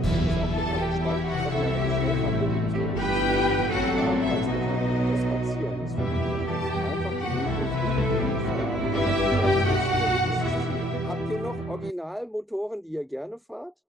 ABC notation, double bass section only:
X:1
M:6/8
L:1/16
Q:3/8=81
K:Em
V:1 name="Double bass section" clef=bass
E,,12 | C,,6 A,,,6 | G,,,6 A,,,6 | B,,,8- B,,,2 z2 |
E,, E,, E,, E,, E,, E,, E,, z E,, E,, z E,, | C,, C,, C,, C,, C,, C,, A,,, z A,,, A,,, z A,,, | G,,, G,,, G,,, G,,, G,,, G,,, B,,, z B,,, B,,, z B,,, | E,, E,, E,, E,, E,, E,, E,, z E,, E,, z E,, |]